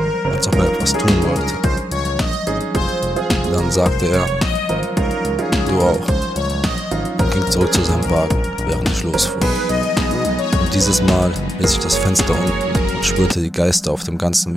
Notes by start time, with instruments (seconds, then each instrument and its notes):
Already playing: analog polysynth A#4
0.25 analog synth bass F#1, grand piano C4 C#4 A#4
0.53 analog synth bass C#2, grand piano C#4 D#4 F4, analog polysynth A#4, kick, closed hi-hat
0.67 closed hi-hat
0.80 analog synth bass C#2, closed hi-hat
0.94 grand piano C#4 D#4 G#4, analog polysynth G#4, closed hi-hat
1.08 analog synth bass C#2, analog polysynth G#4, kick, snare, closed hi-hat
1.22 analog synth bass C#3, closed hi-hat
1.36 analog synth bass C#2, analog polysynth A#4, closed hi-hat
1.50 closed hi-hat
1.64 analog synth bass C#2, analog polysynth C5, kick, closed hi-hat
1.77 closed hi-hat
1.91 analog synth bass C#2, analog polysynth C#5, closed hi-hat
2.05 analog synth bass C#2, closed hi-hat
2.19 analog synth bass A#1, analog polysynth D#5, kick, snare, closed hi-hat
2.33 closed hi-hat
2.47 analog synth bass G#1, grand piano C#4 D#4 G#4, closed hi-hat
2.61 closed hi-hat
2.75 analog synth bass F1, grand piano C4 F4 G#4, analog polysynth C5, kick, closed hi-hat
2.89 closed hi-hat
3.02 analog synth bass F1, closed hi-hat
3.16 grand piano C4 F4 G#4, analog polysynth G#4, closed hi-hat
3.30 analog synth bass F1, analog polysynth G#4, kick, snare, closed hi-hat
3.44 analog synth bass F2, closed hi-hat
3.58 analog synth bass F1, analog polysynth A#4, closed hi-hat
3.72 closed hi-hat
3.86 analog synth bass F1, analog polysynth C5, kick, closed hi-hat
4.00 closed hi-hat
4.14 analog synth bass F1, analog polysynth C#5, closed hi-hat
4.27 analog synth bass F1, closed hi-hat
4.41 analog synth bass A#1, analog polysynth D#5, kick, snare, closed hi-hat
4.55 closed hi-hat
4.69 analog synth bass G#1, grand piano C4 F4 A#4, closed hi-hat
4.83 closed hi-hat
4.97 analog synth bass C#2, grand piano C#4 D#4 F4, analog polysynth A#4, kick, closed hi-hat
5.11 closed hi-hat
5.25 analog synth bass C#2, closed hi-hat
5.39 grand piano C#4 D#4 F4, analog polysynth G#4, closed hi-hat
5.52 analog synth bass C#2, analog polysynth G#4, kick, snare, closed hi-hat
5.66 analog synth bass C#3, closed hi-hat
5.80 analog synth bass C#2, analog polysynth A#4, closed hi-hat
5.94 closed hi-hat
6.08 analog synth bass C#2, analog polysynth C5, kick, closed hi-hat
6.22 closed hi-hat
6.36 analog synth bass C#2, analog polysynth C#5, closed hi-hat
6.50 analog synth bass C#2, closed hi-hat
6.64 analog synth bass A#1, analog polysynth D#5, kick, snare, closed hi-hat
6.78 closed hi-hat
6.91 analog synth bass G#1, grand piano C#4 D#4 F4, closed hi-hat
7.05 closed hi-hat
7.19 analog synth bass A#1, grand piano C4 C#4 A#4, analog polysynth A#4, kick, closed hi-hat
7.33 closed hi-hat
7.47 analog synth bass A#1, closed hi-hat
7.61 grand piano C4 C#4 A#4, analog polysynth G#4, closed hi-hat
7.75 analog synth bass A#1, kick, snare, closed hi-hat
7.89 analog synth bass A#2, closed hi-hat
8.03 analog synth bass A#1, analog polysynth A#4, closed hi-hat
8.16 closed hi-hat
8.30 analog synth bass A#1, kick, closed hi-hat
8.44 closed hi-hat
8.58 analog synth bass A#1, closed hi-hat
8.72 analog synth bass A#1, closed hi-hat
8.86 analog synth bass G#1, kick, snare, closed hi-hat
9.00 closed hi-hat
9.14 analog synth bass F#1, grand piano C4 C#4 A#4, closed hi-hat
9.27 closed hi-hat
9.41 analog synth bass B1, string machine G#3 B3 D#4, grand piano B3 D#4 G#4, analog polysynth B4, kick, closed hi-hat, crash
9.55 closed hi-hat
9.69 analog synth bass B1, analog polysynth D#5, closed hi-hat
9.83 closed hi-hat
9.97 analog synth bass B1, grand piano B3 D#4 G#4, analog polysynth D#5, kick, snare, closed hi-hat
10.11 analog synth bass B2, closed hi-hat
10.25 analog synth bass B1, closed hi-hat
10.39 analog polysynth C#5, closed hi-hat
10.53 analog synth bass B1, kick, closed hi-hat
10.66 closed hi-hat
10.80 analog synth bass B1, analog polysynth B4, closed hi-hat
10.94 analog synth bass B1, closed hi-hat
11.08 analog synth bass G#1, kick, snare, closed hi-hat
11.22 closed hi-hat
11.36 analog synth bass F#1, closed hi-hat
11.50 closed hi-hat
11.64 analog synth bass F#1, string machine F#3 C#4 G#4 A#4, grand piano A#3 F#4 G#4, analog polysynth A#4, kick, closed hi-hat
11.78 closed hi-hat
11.91 analog synth bass F#1, analog polysynth C#5, closed hi-hat
12.05 closed hi-hat
12.19 analog synth bass F#1, grand piano A#3 F#4 G#4, analog polysynth C#5, kick, snare, closed hi-hat
12.33 analog synth bass F#2, closed hi-hat
12.47 analog synth bass F#1, closed hi-hat
12.61 closed hi-hat
12.75 analog synth bass F#1, analog polysynth A#4, kick, closed hi-hat
12.89 closed hi-hat
13.03 analog synth bass F#1, closed hi-hat
13.16 analog synth bass F#1, closed hi-hat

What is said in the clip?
als ob er etwas tun wollte. Dann sagte er, du auch, und ging zurück zu seinem Wagen, während ich losfuhr. Nur dieses Mal ließ ich das Fenster unten und spürte die Geister auf dem ganzen